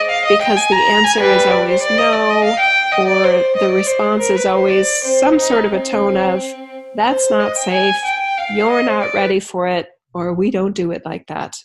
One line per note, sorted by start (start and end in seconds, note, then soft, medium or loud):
0.10 0.24 F5 loud
0.25 0.40 D#5 loud
0.42 0.56 G5 medium
0.56 0.72 G#5 loud
0.72 1.03 A#5 loud
1.04 1.19 G#5 loud
1.19 1.48 G3 medium
1.19 1.50 B4 loud
1.51 1.66 D5 medium
1.68 1.82 C5 medium
1.82 1.97 D5 loud
1.98 2.13 D#5 loud
2.13 2.29 D5 medium
2.29 2.45 D#5 medium
2.44 2.60 F5 loud
2.59 2.91 G5 loud
2.92 3.08 D#5 medium
3.07 3.23 D5 medium
3.24 3.55 C5 medium
3.56 3.71 D#5 medium
3.70 3.86 D5 medium
3.87 4.19 C5 medium
4.20 4.36 A#4 medium
4.36 4.52 B4 medium
4.54 4.70 C5 medium
4.68 5.03 D5 medium
5.04 5.36 C4 medium
5.04 5.37 C5 medium
5.38 5.72 D#4 medium
5.73 6.72 C4 medium
7.07 7.37 C5 medium
7.40 7.56 D#5 medium
7.58 7.73 G5 medium
7.72 8.04 G#5 medium
8.05 8.37 G5 medium
8.38 8.70 F5 medium
8.70 8.85 D#5 medium
8.88 9.03 C5 medium
9.02 9.18 D5 medium
9.19 9.32 B4 medium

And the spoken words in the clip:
because the answer is always no, or the response is always some sort of a tone of, that's not safe, you're not ready for it, or we don't do it like that.